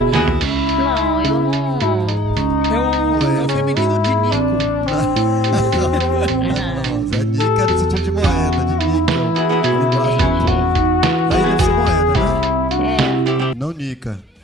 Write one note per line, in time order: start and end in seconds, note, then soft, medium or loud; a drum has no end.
0.00 0.11 B2 loud
0.00 0.28 G#4 medium
0.13 0.39 D#2 medium
0.13 0.41 B3 medium
0.13 0.41 E4 medium
0.13 0.41 F#4 medium
0.13 0.41 G#4 medium
0.13 snare medium
0.13 closed hi-hat medium
0.28 floor tom medium
0.41 1.25 C#2 medium
0.41 0.84 C#4 medium
0.41 1.77 E4 medium
0.41 closed hi-hat medium
0.41 crash medium
0.69 closed hi-hat soft
0.97 1.18 D#4 medium
0.97 closed hi-hat soft
1.24 1.76 C#3 medium
1.24 1.46 E4 medium
1.24 closed hi-hat medium
1.53 1.74 G#4 medium
1.53 closed hi-hat soft
1.80 2.33 G#2 medium
1.80 1.93 E4 medium
1.80 2.02 F#4 medium
1.80 closed hi-hat medium
2.08 3.44 D#4 medium
2.08 2.30 G#4 medium
2.08 closed hi-hat soft
2.36 3.20 C#2 medium
2.36 2.79 C#4 medium
2.36 closed hi-hat medium
2.64 closed hi-hat soft
2.93 3.14 D#4 medium
2.93 closed hi-hat soft
3.20 3.72 C#3 medium
3.20 3.42 E4 medium
3.20 closed hi-hat medium
3.48 3.77 C#4 medium
3.48 3.70 G#4 medium
3.48 closed hi-hat soft
3.75 4.28 G#2 medium
3.75 4.33 E4 medium
3.75 3.97 F#4 medium
3.75 closed hi-hat medium
4.04 4.25 G#4 medium
4.04 closed hi-hat soft
4.31 5.16 A1 medium
4.31 4.75 C4 medium
4.31 4.88 D4 medium
4.31 closed hi-hat medium
4.60 closed hi-hat medium
4.87 7.12 C4 medium
4.87 5.10 D4 medium
4.87 closed hi-hat soft
5.16 5.68 A2 medium
5.16 5.37 E4 medium
5.16 closed hi-hat medium
5.44 5.65 G4 medium
5.44 closed hi-hat medium
5.72 6.24 E2 medium
5.72 5.94 F#4 medium
5.72 closed hi-hat medium
6.00 6.22 G4 medium
6.00 closed hi-hat soft
6.28 7.12 A1 medium
6.28 6.71 C4 medium
6.28 closed hi-hat medium
6.56 closed hi-hat soft
6.84 7.05 D4 medium
6.84 closed hi-hat soft
7.12 7.64 A2 medium
7.12 7.33 E4 medium
7.12 closed hi-hat medium
7.39 7.61 G4 medium
7.39 7.91 A4 medium
7.39 closed hi-hat soft
7.67 8.20 E2 medium
7.67 7.89 F#4 medium
7.67 closed hi-hat medium
7.96 8.17 G4 medium
7.96 closed hi-hat soft
8.22 9.08 E2 medium
8.22 8.97 B3 medium
8.22 8.66 C#4 medium
8.22 8.98 E4 soft
8.22 8.98 F#4 medium
8.22 8.80 F#4 medium
8.22 8.97 G#4 medium
8.22 kick medium
8.22 closed hi-hat medium
8.53 closed hi-hat soft
8.79 9.01 D#4 medium
8.79 10.49 E4 medium
8.79 closed hi-hat soft
9.08 9.60 E3 medium
9.08 9.29 E4 medium
9.08 snare medium
9.08 closed hi-hat medium
9.35 9.45 B3 medium
9.35 9.45 E4 soft
9.35 9.45 F#4 medium
9.35 9.45 G#4 medium
9.35 9.57 G#4 medium
9.35 closed hi-hat medium
9.49 9.59 B3 medium
9.49 9.59 E4 medium
9.49 9.59 F#4 medium
9.49 9.59 G#4 medium
9.63 10.16 B2 medium
9.63 10.00 B3 medium
9.63 10.01 E4 medium
9.63 10.01 F#4 medium
9.63 9.86 F#4 medium
9.63 10.01 G#4 medium
9.63 closed hi-hat medium
9.92 10.13 G#4 medium
9.92 closed hi-hat soft
10.18 11.03 E2 medium
10.18 10.93 B3 medium
10.18 10.63 C#4 medium
10.18 10.94 E4 medium
10.18 10.94 F#4 medium
10.18 10.94 G#4 medium
10.18 kick medium
10.18 closed hi-hat medium
10.47 11.31 F#4 medium
10.47 kick medium
10.47 closed hi-hat medium
10.75 10.97 D#4 medium
10.75 kick medium
10.75 closed hi-hat medium
11.03 11.55 E3 medium
11.03 11.25 E4 medium
11.03 snare medium
11.03 closed hi-hat medium
11.31 11.40 B3 medium
11.31 11.40 E4 medium
11.31 11.40 F#4 soft
11.31 11.62 F#4 medium
11.31 11.40 G#4 medium
11.31 11.53 G#4 medium
11.31 kick medium
11.31 closed hi-hat medium
11.43 11.54 B3 medium
11.43 11.54 E4 medium
11.43 11.54 F#4 medium
11.43 11.54 G#4 medium
11.58 12.11 E2 medium
11.58 11.96 B3 medium
11.58 11.96 E4 medium
11.58 11.96 F#4 medium
11.58 11.81 F#4 medium
11.58 11.96 G#4 medium
11.58 12.17 G#4 medium
11.58 kick medium
11.58 closed hi-hat medium
11.87 12.09 G#4 medium
11.87 kick medium
11.87 closed hi-hat soft
12.14 12.99 C2 medium
12.14 12.89 G3 medium
12.14 12.89 C4 medium
12.14 12.58 C4 medium
12.14 12.89 E4 medium
12.14 12.70 E4 medium
12.14 12.89 G4 medium
12.14 kick medium
12.14 closed hi-hat medium
12.43 closed hi-hat soft
12.71 12.93 D4 medium
12.71 13.24 F#4 medium
12.71 closed hi-hat soft
12.99 13.51 C3 medium
12.99 13.21 E4 medium
12.99 snare medium
12.99 closed hi-hat medium
13.26 13.36 G3 medium
13.26 13.36 C4 medium
13.26 13.36 E4 medium
13.26 13.36 G4 medium
13.26 13.48 G4 medium
13.26 closed hi-hat soft
13.39 13.50 G3 medium
13.39 13.49 C4 medium
13.39 13.50 E4 medium
13.39 13.50 G4 medium